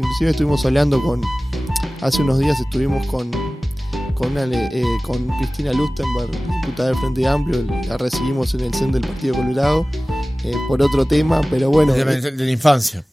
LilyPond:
<<
  \new Staff \with { instrumentName = "Flute" } { \time 4/4 \key b \phrygian \tempo 4 = 100 b''16 r8 a''16 r8 b''16 r16 b''16 r8 a''16 r8 b''16 r16 | a''16 r8 g''16 r8 b''16 r8. a''16 r8. g''16 r16 | b''16 r8 a''16 r8 b''16 r16 b''16 r8 a''16 r8 b''16 r16 | a''16 r8 g''16 r8 b''16 r8. a''16 r8. g''16 r16 |
b''16 r8 a''16 r8 b''16 r16 b''16 r8 a''16 r8 b''16 r16 | }
  \new Staff \with { instrumentName = "Synth stab" } { \time 4/4 \key b \phrygian r8 <dis' fis'>16 <fis b dis' fis'>16 r8 <fis b dis' a'>16 r8. <fis b dis' fis'>16 r8. <fis b dis' a'>16 r16 | r8 <d' g'>16 <g b d' g'>16 r8 <g b d' g'>16 r8. <g b d' g'>16 r8. <g b d' fis'>16 r16 | r8 <c' fis'>16 <fis a c' fis'>16 r8 <fis a c' fis'>16 r8. <fis a c' fis'>16 r8. <fis a c' e'>16 r16 | r8 <e' g'>16 <g b e' g'>16 r8 <g b e' fis'>16 r8. <g b e' g'>16 r8. <g b e' fis'>16 r16 |
r8 <dis' fis'>16 <fis b dis' a'>16 r8 <fis b dis' fis'>16 r8. <fis b dis' fis'>16 r8. <fis b dis' fis'>16 r16 | }
  \new Staff \with { instrumentName = "Sub bass" } { \clef bass \time 4/4 \key b \phrygian b,,8. b,,8. a,,8 b,,8. b,,16 r8 fis,,8 | g,,4~ g,,16 r16 a,,16 r16 g,,8. g,,8 r16 b,,16 r16 | fis,,8. fis,,8. e,,8 fis,,8. fis,,16 r8 fis,,8 | e,,4~ e,,16 r16 fis,,16 r16 e,,8. e,,8 r16 g,,16 r16 |
b,,8. b,,8. a,,8 b,,8. b,,16 r8 fis,,8 | }
  \new DrumStaff \with { instrumentName = "Drums" } \drummode { \time 4/4 <hh bd>8 hh16 bd16 hh16 hh16 hh8 <hh bd>16 hh16 <hh sn>16 bd16 <hh ss sn>16 hh16 hh8 | <hh bd>8 hh16 bd16 hh16 hh16 <hh sn>8 <hh bd>16 hh16 <hh sn>16 bd16 <hh ss sn>16 hh16 hh8 | <hh bd>16 hh16 hh16 bd16 <hh ss>16 hh16 hh8 <hh bd>16 hh16 <hh sn>16 bd16 <hh ss sn>16 hh16 <hh bd>8 | <hh bd>8 hh16 bd16 hh16 hh16 <hh sn>8 <hh bd>16 hh16 <hh sn>16 bd16 <hh ss sn>16 hh16 hh8 |
<hh bd>8 hh16 bd16 hh16 hh16 hh8 <hh bd>16 hh16 <hh sn>16 bd16 <hh ss sn>16 hh16 hh8 | }
>>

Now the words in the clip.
Inclusive estuvimos hablando con, hace unos días estuvimos con, con, una, eh, con Cristina Lustenberg, diputada del Frente Amplio, la recibimos en el centro del Partido Colorado. Eh, por otro tema, pero bueno. El tema de la infancia.